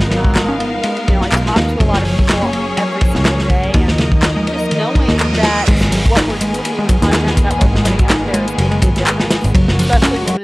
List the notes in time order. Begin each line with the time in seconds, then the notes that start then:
Already playing: G#1 G#3 B3 D#4 A#4 F5
0.00 snare
0.11 F#3, snare, ride
0.24 G#3, kick
0.35 snare, clap, ride
0.48 C#4
0.59 B3, ride
0.83 G#3, ride
0.97 ride
1.08 F#3, kick, ride
1.21 muted picked electric bass stroke, snare
1.32 B1, clap, ride
1.46 snare
1.56 D#2, snare, ride
1.80 F#1 F#3 A#3 C#4 G#4 C#5, kick, ride
1.94 snare
2.05 F3, open hi-hat
2.18 F#3, kick
2.29 snare, clap, ride
2.42 A#3, ride
2.53 A#3, ride
2.77 F#3, ride
3.01 F3, kick, ride
3.15 C#2, snare
3.25 snare, clap, ride
3.39 snare
3.50 kick, ride
3.63 ride
3.74 D#2 D#3 F3 D#4 A#4 D#5, kick, ride
3.88 snare
3.98 C#3, snare, ride
4.12 D#3, kick
4.23 snare, clap, ride
4.36 G#3
4.47 F3, ride
4.71 D#3, ride, reverse cymbal
4.95 D#4, kick, ride
5.08 D#2, snare
5.19 clap, ride
5.33 snare
5.43 snare, ride
5.68 G#1 D#3 G#3 A#3 B3 G#4, kick, closed hi-hat, crash, ride
5.81 G#3, snare
5.92 F#3, closed hi-hat, open hi-hat
6.06 kick, closed hi-hat
6.16 D#4, snare, clap, closed hi-hat, ride
6.30 ride
6.41 G#3, closed hi-hat, ride
6.54 closed hi-hat
6.65 closed hi-hat, ride
6.79 G#3
6.89 F#3, kick, closed hi-hat, ride
7.02 D#2, snare, closed hi-hat
7.13 snare, clap, closed hi-hat, ride
7.27 snare
7.37 kick, closed hi-hat, ride
7.51 closed hi-hat, ride
7.61 G#1 G#3, kick, closed hi-hat, ride
7.75 G#3, snare
7.85 F#3, snare, closed hi-hat, ride
7.99 kick, closed hi-hat
8.10 D#4, snare, clap, closed hi-hat, ride
8.34 G#3, closed hi-hat, ride
8.48 closed hi-hat
8.58 F#1, closed hi-hat, ride
8.71 G#3, ride
8.82 G#1 F#3, kick, closed hi-hat, ride
8.96 snare, closed hi-hat
9.06 clap, closed hi-hat, ride
9.20 snare
9.31 snare, closed hi-hat, ride
9.44 G#1, closed hi-hat
9.54 F#1 C#3 F#3 A#3 F#4, kick, closed hi-hat, ride
9.68 F#3, snare
9.79 F3, closed hi-hat, open hi-hat
9.93 kick, closed hi-hat
10.02 C#4, snare, clap, closed hi-hat, ride
10.16 ride
10.27 F#3, closed hi-hat, ride